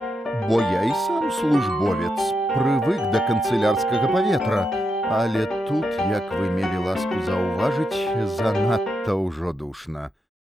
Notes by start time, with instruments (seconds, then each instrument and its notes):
Already playing: grand piano A#3 A#4 C5
0.25 grand piano A#3 A#4 D5
0.42 grand piano G3 G4 G5
0.58 grand piano A#3 A#4 D5, vibraphone A5
0.89 grand piano G3 G4 G5, vibraphone A#5
1.21 grand piano A#3 A#4 C5
1.37 grand piano A#3 A#4 C5
1.53 grand piano F#3 F#4 F#5, vibraphone D6
1.70 vibraphone C6
1.86 grand piano A3 A4 C5, vibraphone C6
2.02 vibraphone A5
2.17 grand piano G3 G4 G5, vibraphone G5
2.49 grand piano A#3 A#4 C5
2.82 grand piano A#3 A#4 D5
2.97 grand piano G3 G4 G5, vibraphone F#5
3.13 grand piano A#3 A#4 D5, vibraphone G5
3.44 grand piano G3 G4 G5, vibraphone A5
3.62 vibraphone G5
3.76 grand piano A#3 A#4 C5
3.92 grand piano A#3 A#4 C5, vibraphone G5
4.08 grand piano F#3 F#4 F#5
4.26 vibraphone F#5
4.40 grand piano A3 A4 C5, vibraphone D5
4.57 vibraphone F#5
4.72 grand piano G3 G4 G5
4.89 vibraphone G5
5.03 grand piano A#3 A#4 C5
5.35 grand piano A#3 A#4 D5
5.50 grand piano G3 G4 G5
5.82 grand piano A#3 A#4 D5
5.98 grand piano G3 G4 G5
6.30 grand piano A#3 A#4 C5
6.63 grand piano F#3 F#4 F#5
6.95 grand piano A3 A4 C5
7.11 grand piano F#3 F#4 F#5
7.27 grand piano A#3 A#4 C5
7.59 grand piano A#3 A#4 C5
7.91 grand piano G3 G4 G5
8.07 grand piano G3 G4 G5
8.38 grand piano A#3 A#4 D5
8.54 grand piano G3 G4 G5
8.86 grand piano A#3 A#4 C5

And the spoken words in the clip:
Бо я і сам службовец, прывык да канцылярскага паветра, але тут, як вы мелі ласку заўважыць, занадта ўжо душна.